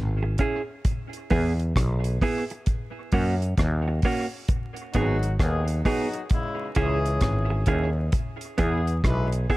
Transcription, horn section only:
4.93 5.31 F#3 medium
4.93 5.30 D#4 medium
4.93 5.30 F#4 loud
5.40 5.63 D#3 medium
5.40 5.63 B3 medium
5.40 5.62 G#4 medium
5.84 6.21 F#3 medium
5.84 6.21 D#4 medium
5.84 6.22 F#4 medium
6.32 6.68 C#3 medium
6.32 6.68 G#3 medium
6.32 6.68 E4 medium
6.77 7.64 E3 medium
6.77 7.64 C#4 medium
6.77 7.64 G#4 medium
8.59 8.95 E3 medium
8.59 8.95 B3 medium
8.59 8.95 G#4 medium
9.04 9.27 G#3 medium
9.04 9.27 E4 medium
9.04 9.27 B4 medium
9.49 9.56 E3 medium
9.49 9.56 B3 medium
9.49 9.56 G#4 medium

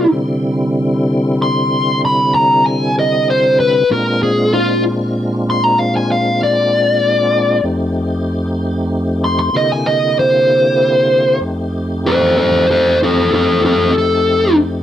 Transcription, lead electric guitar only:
1.42 2.00 C6 medium
2.05 2.33 B5 medium
2.35 2.63 A#5 medium
2.66 2.94 G#5 medium
2.99 3.27 D#5 medium
3.30 3.58 C5 medium
3.60 3.88 B4 medium
3.92 4.20 A#4 medium
4.23 4.51 G#4 medium
4.54 4.82 F4 medium
5.50 5.64 C6 medium
5.64 5.77 A#5 medium
5.79 5.92 F5 medium
5.96 6.09 G#5 medium
6.12 6.40 F5 medium
6.43 7.62 D5 medium
9.24 9.38 C6 medium
9.39 9.53 C6 medium
9.57 9.70 D#5 medium
9.72 9.85 G#5 medium
9.87 10.16 D#5 medium
10.19 11.39 C5 medium
12.06 12.36 A4 medium
12.06 12.36 C5 medium
12.38 12.66 A4 medium
12.38 12.67 C5 medium
12.71 12.98 A4 medium
12.71 12.99 C5 medium
13.03 13.30 F4 medium
13.03 13.31 A4 medium
13.34 13.61 F4 medium
13.34 13.62 A4 medium
13.65 13.92 F4 medium
13.65 13.94 A4 medium
13.98 14.56 A4 loud

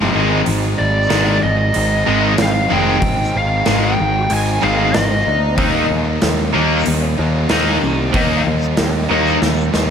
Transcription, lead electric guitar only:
0.79 1.43 D5 medium
1.43 2.35 D#5 medium
2.42 2.73 F5 medium
2.73 3.37 G5 medium
3.38 3.81 F5 medium
3.84 4.33 G5 loud
4.33 4.62 G#5 loud
4.64 4.93 F5 medium
4.96 5.40 D#5 medium

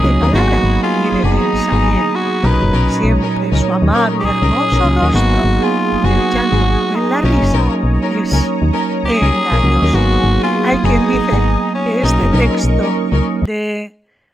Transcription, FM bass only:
0.03 0.18 C#2 medium
0.22 0.31 D#2 medium
0.33 0.58 G#1 loud
0.63 0.78 G#1 medium
1.12 1.17 F#1 soft
1.23 1.39 F#1 medium
1.53 1.61 G#1 soft
1.72 1.97 G#1 medium
2.43 2.59 B1 loud
2.62 2.71 F#1 medium
2.73 2.89 B1 loud
3.04 3.19 B1 medium
3.52 3.61 C#2 medium
3.82 3.91 D#2 loud
4.24 4.31 C#2 soft
4.42 4.51 C#2 medium
4.72 4.81 B1 loud
4.84 4.99 C#2 loud
5.02 5.11 D#2 medium
5.14 5.38 G#1 loud
5.44 5.59 G#1 medium
5.92 5.97 F#1 soft
6.04 6.19 F#1 loud
6.34 6.41 G#1 soft
6.52 6.77 G#1 loud
7.23 7.39 B1 loud
7.42 7.51 F#1 medium
7.54 7.69 B1 loud
7.83 7.98 B1 medium
8.32 8.41 C#2 loud
8.62 8.71 D#2 medium
9.03 9.11 C#2 soft
9.22 9.31 C#2 medium
9.52 9.61 B1 medium
9.63 9.79 C#2 loud
9.82 9.91 D#2 loud
9.93 10.18 G#1 loud
10.23 10.38 G#1 loud
10.72 10.77 F#1 soft
10.83 10.99 F#1 medium
11.14 11.21 G#1 soft
11.32 11.57 G#1 loud
12.03 12.19 B1 loud
12.22 12.31 F#1 medium
12.33 12.49 B1 loud
12.63 12.79 B1 medium
13.12 13.21 C#2 loud
13.42 13.46 D#2 medium

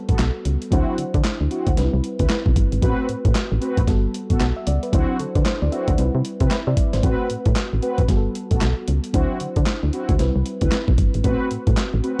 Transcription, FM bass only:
0.09 0.17 A1 medium
0.19 0.31 B1 medium
0.46 0.57 C#2 medium
0.72 0.84 D2 loud
0.98 1.05 D3 medium
1.15 1.22 D3 loud
1.41 1.48 D2 medium
1.67 1.75 D2 medium
1.78 1.89 C2 medium
1.93 2.01 C2 loud
2.20 2.27 D2 medium
2.46 2.54 B1 loud
2.56 2.68 G1 medium
2.72 2.80 G#1 medium
2.83 2.94 A1 loud
3.09 3.16 A2 medium
3.25 3.33 A2 medium
3.52 3.59 A1 medium
3.78 3.85 A1 medium
3.88 4.07 G1 loud
4.30 4.38 A1 medium
4.41 4.53 B1 medium
4.67 4.79 C#2 medium
4.93 5.05 D2 loud
5.20 5.26 D3 soft
5.36 5.43 D3 medium
5.62 5.70 D2 loud
5.88 5.96 D2 medium
5.99 6.10 C2 loud
6.15 6.22 C3 medium
6.41 6.48 C3 medium
6.67 6.75 C3 loud
6.94 7.01 G#1 medium
7.04 7.16 A1 loud
7.31 7.37 A2 soft
7.46 7.54 A2 loud
7.73 7.80 A1 medium
7.99 8.06 A1 medium
8.09 8.28 G1 loud
8.51 8.59 A1 medium
8.62 8.74 B1 loud
8.88 9.00 C#2 medium
9.14 9.26 D2 loud
9.41 9.47 D3 soft
9.57 9.64 D3 loud
9.83 9.91 D2 medium
10.09 10.17 D2 medium
10.20 10.31 C2 medium
10.36 10.43 C2 loud
10.62 10.69 D2 medium
10.88 10.96 B1 loud
10.98 11.10 G1 medium
11.15 11.22 G#1 medium
11.25 11.36 A1 loud
11.51 11.58 A2 medium
11.67 11.75 A2 medium
11.94 12.01 A1 loud

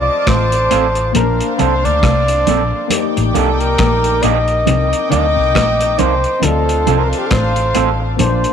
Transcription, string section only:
0.00 1.11 F4 medium
0.00 1.11 A5 medium
0.00 1.11 D6 medium
1.15 2.88 D4 medium
1.15 2.88 C5 medium
1.15 2.88 F5 loud
2.92 4.64 D#4 medium
2.92 4.64 G5 loud
2.92 4.64 D6 medium
4.67 6.40 D#4 loud
4.67 6.40 G5 loud
4.67 6.40 D6 medium
6.43 8.16 D4 medium
6.43 8.16 C5 medium
6.43 8.16 F5 loud
8.19 8.52 A#3 medium
8.19 8.52 F4 medium
8.19 8.52 D5 loud

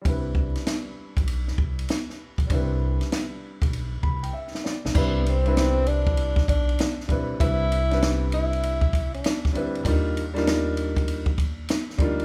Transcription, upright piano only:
0.02 2.44 G3 medium
0.02 2.46 C4 medium
0.02 2.46 D4 medium
0.07 2.47 E4 medium
0.07 2.48 B4 medium
2.47 4.89 G3 medium
2.47 4.90 C4 medium
2.51 4.91 D4 medium
2.51 4.93 E4 medium
2.55 4.93 B4 medium
4.03 4.22 B5 medium
4.23 4.33 G5 medium
4.33 4.62 E5 medium
4.64 4.93 D5 medium
4.94 5.29 G3 medium
4.94 5.30 C4 medium
4.94 5.30 D4 medium
4.94 5.31 E4 medium
4.94 5.31 B4 medium
5.44 6.35 G3 medium
5.44 6.35 C4 medium
5.44 6.36 D4 medium
5.44 6.36 E4 medium
5.44 6.37 B4 medium
7.08 7.34 G3 medium
7.08 7.34 C4 medium
7.08 7.35 D4 medium
7.08 7.35 E4 medium
7.08 7.36 B4 medium
7.38 7.74 G3 medium
7.38 7.75 C4 medium
7.38 7.75 D4 medium
7.38 7.76 E4 medium
7.38 7.76 B4 medium
7.90 8.80 G3 medium
7.90 8.80 C4 medium
7.90 8.81 D4 medium
7.90 8.81 E4 medium
7.90 8.82 B4 medium
9.53 9.79 G3 medium
9.53 9.79 C4 medium
9.53 9.80 D4 medium
9.53 9.80 E4 medium
9.57 9.81 B4 medium
9.83 10.19 G3 medium
9.83 10.19 A#3 medium
9.83 10.20 D4 medium
9.83 10.20 D#4 medium
9.87 10.21 F4 medium
10.34 11.24 G3 medium
10.34 11.25 A#3 medium
10.34 11.26 D4 medium
10.34 11.26 D#4 medium
10.34 11.26 F4 medium
11.98 12.24 G3 medium
11.98 12.24 A#3 medium
11.98 12.24 D4 medium
11.98 12.24 D#4 medium
11.98 12.24 F4 medium

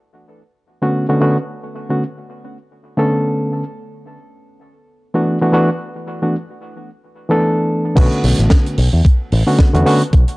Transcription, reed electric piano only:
0.82 1.05 D3 medium
0.82 1.06 A3 medium
0.82 1.06 B3 medium
0.82 1.06 C#4 medium
0.82 1.06 F#4 medium
1.09 1.19 D3 medium
1.09 1.19 A3 medium
1.09 1.19 B3 medium
1.09 1.19 C#4 medium
1.09 1.20 F#4 medium
1.21 1.37 D3 medium
1.21 1.37 A3 medium
1.21 1.37 B3 medium
1.21 1.37 C#4 medium
1.21 1.37 F#4 medium
1.89 2.02 D3 medium
1.89 2.03 A3 medium
1.89 2.03 B3 medium
1.89 2.03 C#4 medium
1.89 2.03 F#4 medium
2.97 3.62 D3 medium
2.97 3.62 A3 medium
2.97 3.63 B3 medium
2.97 3.63 C#4 medium
2.97 3.63 A4 medium
5.14 5.38 E3 medium
5.14 5.38 A3 medium
5.14 5.38 B3 medium
5.14 5.38 D4 medium
5.14 5.38 F#4 medium
5.41 5.51 E3 medium
5.41 5.52 A3 medium
5.41 5.52 B3 medium
5.41 5.52 D4 medium
5.41 5.52 F#4 medium
5.53 5.69 E3 medium
5.53 5.69 A3 medium
5.53 5.69 B3 medium
5.53 5.69 D4 medium
5.53 5.69 F#4 medium
6.22 6.35 E3 medium
6.22 6.35 A3 medium
6.22 6.35 B3 medium
6.22 6.35 D4 medium
6.22 6.35 F#4 medium
7.29 7.94 E3 medium
7.29 7.95 A3 medium
7.29 7.95 B3 medium
7.29 7.95 D4 medium
7.29 7.95 A4 loud
7.95 8.77 D3 loud
7.95 8.78 A3 medium
7.95 8.78 B3 medium
7.95 8.78 C#4 medium
7.95 8.78 F#4 loud
9.47 9.70 D3 medium
9.47 9.70 A3 medium
9.47 9.70 B3 medium
9.47 9.71 C#4 medium
9.47 9.71 F#4 loud
9.73 9.84 D3 medium
9.73 9.84 A3 medium
9.73 9.84 B3 medium
9.73 9.84 C#4 medium
9.73 9.84 F#4 loud
9.85 10.01 D3 medium
9.85 10.01 A3 medium
9.85 10.02 B3 medium
9.85 10.02 C#4 medium
9.85 10.02 F#4 medium

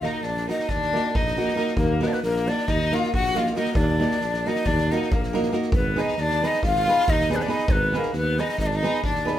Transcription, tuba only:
0.23 0.51 A#1 loud
0.69 0.97 D#2 medium
1.15 1.52 A#1 medium
1.76 2.04 D#2 loud
2.23 2.50 A#1 loud
2.68 2.96 D#2 loud
3.14 3.51 A#1 medium
3.76 4.03 D#2 loud
4.21 4.48 A#1 loud
4.66 4.93 D#2 loud
5.12 5.48 A#1 medium
5.72 5.99 G#1 loud
6.17 6.45 D#2 loud
6.63 6.90 G#1 loud
7.08 7.44 D#2 loud
7.68 7.95 G#1 loud
8.13 8.40 D#2 loud
8.59 8.86 G#1 loud
9.03 9.38 D#2 medium

